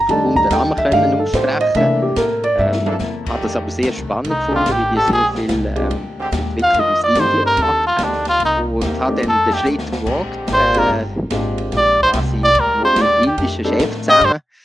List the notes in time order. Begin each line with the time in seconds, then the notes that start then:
0.08 F2 D#3 F3 G3 A3 D4 D#4 A4 D5 A5, kick, ride
0.36 A#5, kick
0.50 D#2 F3 D#4 A4 D5 G5, kick, snare, hi-hat pedal, ride
0.77 E5, muted upright bass stroke, kick, ride
0.91 G2 D#3 F3 G3 A3 D4 D#4 A4 D5 F5, kick, ride
1.20 A4
1.33 A2 D#3 F3 A3 D4 D#4 G4 A4 C5 D5, kick, snare, hi-hat pedal, ride
1.61 D#5, ride
1.75 C3 E3 A3 A#3 D4 E4 A4 E5, kick, ride
2.02 G4
2.16 A2 C3 A#3 E4 A4 A#4, kick, snare, hi-hat pedal, ride
2.44 D5, ride
2.58 G2 C3 A#3 E4 A4 E5
2.72 snare
2.86 E3 A#3 D4 A4, mid tom
2.99 E2 C3 A#3 E4 A4, snare, hi-hat pedal
3.26 F2 D#3 A3 D4 G4, kick, crash
3.41 F2 D#3 A3 D4
3.82 D2 F2 D#3 A3 D4, kick, snare, hi-hat pedal, ride
3.97 C2
4.11 A1
4.24 C2 F2 D#3 A3 D4, kick, ride
4.30 D#4
4.51 D#3 G3 A3 C4 D4 D#4 G4 A4
4.56 F4
4.66 A1 F2 D#3 A3 D4, kick, snare, hi-hat pedal, ride
4.72 G4
4.94 D3 G#3 C4 G4 A4
5.07 A#1 A#2 G#3 D4 G4, kick, ride
5.13 G#4
5.35 snare
5.47 C2 A#2 G#3 D4 G4, kick, snare, hi-hat pedal, ride
5.75 G#3 C4 D4 F4 G4, ride
5.90 D2 A#2 G#3 D4 G4, kick, ride
6.19 D3 G#3 C4 G4
6.31 D#2 A#2 G#3 D4 G4, kick, snare, hi-hat pedal, ride
6.59 D#3 A3 D4 F4 F5, ride
6.72 F2 D#3 A3 D4, kick, ride
6.79 D#5
7.04 D5
7.14 F2 G2 D#3 A3 C4 D4 D#4 G4, kick, snare, hi-hat pedal, ride
7.20 C5
7.46 A#4
7.57 D#2 F2 D#3 A3 D4, kick, ride
7.62 A4
7.87 F4
7.98 D2 F2 D#3 A3 D4 D#4 G4, kick, snare, hi-hat pedal, ride
8.04 D4
8.13 snare
8.25 F4, snare, ride
8.40 C2 C3 G3 A#3 D#4, kick, ride
8.45 D#4
8.81 D#2 C3 D#3 G3 A#3 C4 D#4 G4, kick, snare, hi-hat pedal, ride
9.08 A3 C4 D4 D#4 G4
9.23 F2 D#3 A3 D4, kick, ride
9.29 A4
9.50 D#3 A3 D4 G4, snare
9.64 D2 F2 D#3 A3 D4, hi-hat pedal
9.79 snare
9.93 snare
10.05 A#1 A#2 D3 G#3 C4 D4 G4, kick, crash
10.47 G#1 A#2 G#3 D4 G4, kick, snare, hi-hat pedal, ride
10.53 C5
10.74 G#3 C4 D4 F4 G4, ride
10.79 A#4
10.89 G1 A#2 G#3 D4 G4, kick
11.30 G#1 A#2 G#3 C4 D4 F4 G4, kick, snare, hi-hat pedal, ride
11.58 ride
11.72 A#1 A#2 D3 G#3 C4 D4 G4, kick, snare, ride
11.77 D5
11.99 C5, kick
12.13 C2 A#2 G#3 D4 G4, kick, snare, hi-hat pedal, ride
12.44 D5
12.54 D2 A#2 G#3 D4 G4, kick, ride
12.60 A#4
12.82 G#3 C4 D4 F4 G4 C5
12.96 D#2 A#2 G#3 D4 G4, kick, snare, hi-hat pedal, ride
13.01 D5
13.23 ride
13.27 G4
13.36 F2 D#3 A3 D4 G4, kick, ride
13.40 D4
13.64 G3 C4 D4 D#4 A4
13.79 F2 A2 D#3 A3 D4, kick, snare, hi-hat pedal, ride
13.94 snare
14.05 D#3 A3 D4 G4, snare
14.10 D#5
14.21 F2 G2 D#3 A3 D4, kick, ride
14.25 C5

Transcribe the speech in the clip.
Ich kaum den Namen können aussprechen. Ähm, mhm. Hat das aber sehr spannend gefunden, wie die sehr viel ähm, Entwicklung aus Indien gemacht haben. und habe dann den Schritt gewagt äh, und quasi mit meinem indischen Chef zusammen